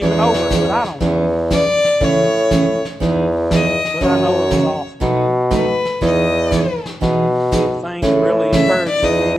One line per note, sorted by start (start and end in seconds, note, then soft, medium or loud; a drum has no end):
0.00 0.81 E2 loud
0.00 0.24 E3 medium
0.00 0.25 B3 medium
0.00 0.24 C#4 medium
0.00 0.25 G#4 medium
0.00 0.86 C#5 medium
0.00 brush sweep medium
0.00 kick soft
0.00 snare soft
0.34 snare medium
0.50 0.63 E3 medium
0.50 0.63 B3 medium
0.50 0.63 C#4 medium
0.50 0.64 G#4 medium
0.50 kick soft
0.50 snare medium
0.50 hi-hat pedal medium
0.84 snare soft
1.00 1.66 E2 loud
1.00 1.24 E3 medium
1.00 1.24 B3 medium
1.00 1.24 C#4 medium
1.00 1.24 G#4 medium
1.00 brush sweep soft
1.00 kick soft
1.00 snare soft
1.50 1.63 E3 medium
1.50 1.63 B3 medium
1.50 1.64 C#4 medium
1.50 1.64 G#4 medium
1.50 2.05 D5 loud
1.50 kick soft
1.50 snare medium
1.50 hi-hat pedal medium
1.85 snare soft
2.00 2.81 A2 loud
2.00 2.24 C#3 medium
2.00 2.24 E3 medium
2.00 2.24 A3 medium
2.00 2.24 C#4 medium
2.00 2.24 G#4 medium
2.00 2.86 C#5 medium
2.00 brush sweep soft
2.00 kick soft
2.00 snare soft
2.51 2.63 C#3 medium
2.51 2.63 E3 medium
2.51 2.64 A3 medium
2.51 2.64 C#4 medium
2.51 2.64 G#4 medium
2.51 kick soft
2.51 snare medium
2.51 hi-hat pedal medium
2.85 snare soft
3.00 3.81 E2 loud
3.00 3.24 E3 medium
3.00 3.24 B3 medium
3.00 3.24 D#4 medium
3.00 3.24 G#4 medium
3.00 brush sweep soft
3.00 kick soft
3.00 snare soft
3.51 3.64 E3 medium
3.51 3.64 B3 medium
3.51 3.64 D#4 medium
3.51 3.64 G#4 medium
3.51 4.05 D#5 medium
3.51 kick soft
3.51 snare medium
3.51 hi-hat pedal medium
3.85 snare soft
4.00 4.81 F#2 loud
4.00 4.24 C#3 medium
4.00 4.24 E3 medium
4.00 4.24 A#3 medium
4.00 4.24 C#4 medium
4.00 4.25 F#4 medium
4.00 4.86 C#5 medium
4.00 brush sweep medium
4.00 kick soft
4.00 snare soft
4.50 4.63 C#3 medium
4.50 4.63 E3 medium
4.50 4.64 A#3 medium
4.50 4.64 C#4 medium
4.50 4.64 F#4 medium
4.50 kick soft
4.50 snare medium
4.50 hi-hat pedal medium
5.00 5.24 B2 medium
5.00 5.81 B2 loud
5.00 5.24 F#3 medium
5.00 5.24 A3 medium
5.00 5.24 D#4 medium
5.00 5.25 F#4 medium
5.00 brush sweep soft
5.00 kick soft
5.00 snare soft
5.51 5.63 B2 medium
5.51 5.63 F#3 medium
5.51 5.64 A3 medium
5.51 5.64 D#4 medium
5.51 5.64 F#4 medium
5.51 6.00 B4 medium
5.51 kick soft
5.51 snare medium
5.51 hi-hat pedal medium
5.85 snare soft
6.01 6.67 E2 loud
6.01 6.24 E3 medium
6.01 6.24 B3 medium
6.01 6.25 D#4 medium
6.01 6.25 G#4 medium
6.01 6.83 D#5 medium
6.01 brush sweep medium
6.01 kick soft
6.01 snare soft
6.51 6.64 E3 medium
6.51 6.64 B3 medium
6.51 6.64 D#4 medium
6.51 6.64 G#4 medium
6.51 kick soft
6.51 snare medium
6.51 hi-hat pedal medium
6.86 snare soft
7.01 7.82 B2 medium
7.01 7.24 E3 medium
7.01 7.25 B3 medium
7.01 7.25 D#4 medium
7.01 7.25 G#4 medium
7.01 brush sweep medium
7.01 kick soft
7.01 snare soft
7.52 7.64 E3 medium
7.52 7.64 B3 medium
7.52 7.64 D#4 medium
7.52 7.64 G#4 medium
7.52 kick soft
7.52 snare medium
7.52 hi-hat pedal medium
8.02 8.82 A2 loud
8.02 8.25 C#3 medium
8.02 8.25 E3 medium
8.02 8.25 A3 medium
8.02 8.26 C#4 medium
8.02 8.26 G#4 medium
8.02 brush sweep medium
8.02 kick soft
8.02 snare medium
8.52 8.65 C#3 medium
8.52 8.65 E3 medium
8.52 8.65 A3 medium
8.52 8.65 C#4 medium
8.52 8.65 G#4 medium
8.52 8.85 E5 medium
8.52 kick soft
8.52 snare medium
8.52 hi-hat pedal soft
8.86 9.06 D5 loud
8.86 snare soft
9.01 9.37 E2 loud
9.01 9.25 E3 medium
9.01 9.25 B3 medium
9.01 9.25 D#4 medium
9.01 9.25 G#4 medium
9.01 9.37 D#5 medium
9.01 brush sweep medium
9.01 kick soft
9.01 snare soft